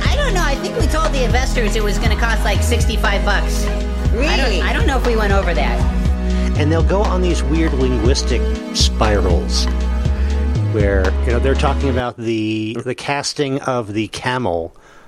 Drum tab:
HH |x-x-x-x-x-x-x-x-|x-x-x-x-x-x-x-x-|x-x-x-x-x-x-x-x-|x-x-x-x-x-x-x-x-|
CP |--------x-------|--------x-------|--------x-------|--------x-------|
SD |-------------r--|-------------r--|-----------r-r--|-------------r--|
BD |o-----o---o-----|o-----o---------|o-----o---o---o-|o-----o---------|

HH |x-x-x-x-x-x-x-x-|x-x-x-x-x-x-x-x-|
CP |--------x-------|--------x-------|
SD |-------------r--|-------------r--|
BD |o-----o---o-----|o-----o---------|